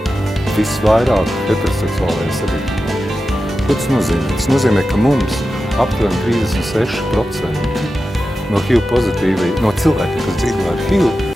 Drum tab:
HH |xxx-x-xxxxxxxxox|xxxxxxoxxxxxx-ox|xxx-x-xxxxxxxxox|xxxxxxoxxxxxx---|
SD |----o----o--o---|----o-o-----oo--|---oo----o--oo--|----o-------o-o-|
FT |----------------|----------------|----------------|---------------o|
BD |o--o----o-oo----|o--o----o-oo----|o--o----o-oo----|o--o----o-oo----|

HH |x-x-x-x-x-x-x-o-|x-x-x-x-x-x-x-o-|x-x-x-x-x-x-x-o-|
SD |---oo-------o---|----o-------o---|----o--o---oo---|
FT |----------------|----------------|----------------|
BD |o-----o----o--o-|o-----o-o-----o-|o-----o----o--o-|